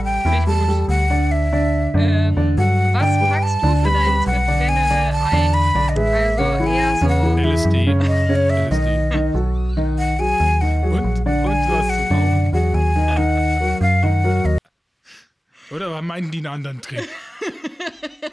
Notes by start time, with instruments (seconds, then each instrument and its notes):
Already playing: fm bass A1, grand piano G3 G4 A4
0.04 flute G5
0.25 fm bass E2, grand piano E3 E4 E5
0.47 grand piano G3 G4 A4, flute A5
0.68 grand piano G3 G4 A4
0.88 fm bass D2, flute F#5
1.10 grand piano D3 D4 D5
1.31 flute E5
1.52 grand piano D3 D4 D5
1.94 fm bass F#2, grand piano D3 D4 D5
2.36 fm bass E2, grand piano D3 D4 D5
2.57 fm bass G2, grand piano F#3 F#4 A4, flute F#5
3.00 grand piano D3 D4 D5, flute G5
3.21 grand piano G3 G4 B4
3.43 flute A5
3.63 fm bass D2, grand piano D3 D4 D5
3.84 grand piano G3 G4 B4, flute B5
4.06 grand piano G3 G4 B4
4.27 fm bass B1, flute F#5
4.48 grand piano D3 D4 D5
4.69 flute G#5
4.90 grand piano D3 D4 D5
5.12 flute A5
5.32 fm bass E2, grand piano D3 D4 D5
5.54 flute B5
5.74 fm bass B1, grand piano D3 D4 D5
5.89 flute D#5
5.96 fm bass A1, grand piano G#3 G#4 B4, flute E5
6.38 grand piano C#3 C#4 C#5, flute F#5
6.59 grand piano E3 E4 G#4
6.66 flute G#5
7.01 fm bass E2, grand piano C#3 C#4 C#5
7.09 flute F#5
7.23 grand piano E3 E4 G#4
7.44 grand piano E3 E4 G#4, flute E5
7.65 fm bass F#2
7.86 grand piano C#3 C#4 C#5
8.07 flute D#5
8.29 grand piano C#3 C#4 C#5
8.35 flute C#5
8.50 flute E5
8.71 fm bass B1, grand piano D#3 D#4 D#5, flute D#5
9.14 grand piano D#3 D#4 D#5
9.34 fm bass B1, grand piano F#3 F#4 A4
9.77 grand piano D#3 D#4 D#5
9.99 flute F#5
10.19 grand piano F#3 F#4 G#4, flute G#5
10.40 fm bass D#2
10.61 grand piano D#3 D#4 D#5, flute F#5
10.83 grand piano F#3 F#4 G#4
11.04 fm bass A#1
11.26 grand piano D3 D4 D5, flute F#5
11.47 flute G#5
11.68 grand piano F#3 F#4 G#4
11.89 flute F#5
12.10 fm bass F#2, grand piano D3 D4 D5
12.53 fm bass E2, grand piano F#3 F#4 G#4, flute F#5
12.74 fm bass D#2, flute G#5
12.95 grand piano D#3 D#4 D#5
13.17 grand piano D#3 D#4 D#5, flute F#5
13.60 grand piano F#3 F#4 A#4
13.81 fm bass F#2, flute F5
14.03 grand piano D#3 D#4 D#5, flute F#5
14.24 grand piano F#3 F#4 A#4
14.45 fm bass D#2, flute D#5